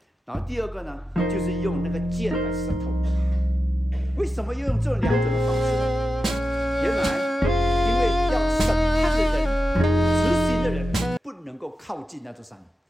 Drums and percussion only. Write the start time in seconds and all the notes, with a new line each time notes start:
5.06 brush sweep
6.24 brush sweep, snare, hi-hat pedal
7.03 snare
7.42 brush sweep
8.60 brush sweep, snare, hi-hat pedal
9.77 brush sweep
10.94 brush sweep, snare, hi-hat pedal